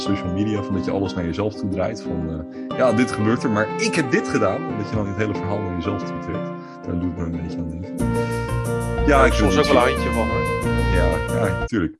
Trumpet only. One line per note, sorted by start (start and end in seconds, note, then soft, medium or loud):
0.00 0.69 G4 medium
2.72 3.34 G4 loud
3.39 4.06 A4 medium
4.05 4.72 G4 medium
4.70 5.03 F4 medium
5.04 7.30 F4 medium
8.01 8.62 A#4 medium
8.67 9.34 A#4 medium
9.32 9.99 D5 loud
9.98 10.63 C5 loud
10.64 11.25 A#4 loud
11.29 11.68 A#4 medium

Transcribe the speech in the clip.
social media. Van dat je alles naar jezelf toe draait. Van eh, ja, dit gebeurt er, maar ik heb dit gedaan. Dat je dan het hele verhaal naar jezelf toe trekt. Daar doet me een beetje aan denken. Ja, ik soms ook wel een handje van hoor. Ja, ja, tuurlijk,